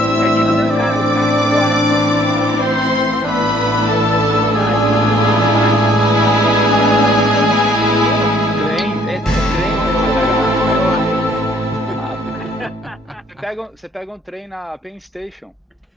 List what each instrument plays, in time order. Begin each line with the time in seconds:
Already playing: double bass section A1, cello section A2, viola section E3, bassoon C4, violin section D4 E6, french horn section E4, oboe E5, clarinet E5, flute E6
0.05 viola section G3
0.68 viola section F3 A3, french horn section D4, violin section D4 D6, oboe D5, clarinet D5
1.33 viola section E3
1.96 viola section B3, violin section C4 E4
2.60 viola section C4, french horn section C4, clarinet C5, oboe C5, violin section C6
3.23 double bass section A1, cello section A2, violin section B3 E4 B5, french horn section B3, bassoon D4, viola section D4, oboe B4, clarinet B4, flute E6
3.88 french horn section A3, oboe A4, clarinet A4, violin section A5
4.53 viola section D3 B3, french horn section G#3, violin section D4 F4 G#5, clarinet G#4, oboe G#4
5.21 violin section E4
5.92 viola section E3 B3, violin section E4
6.69 violin section D4
7.49 viola section E3 B3, violin section E4
9.23 double bass section A1, cello section A2, viola section E3 A3, french horn section A3, violin section C4 E4 A5, bassoon C4, oboe A4, clarinet A4, flute E6, concert bass drum, crash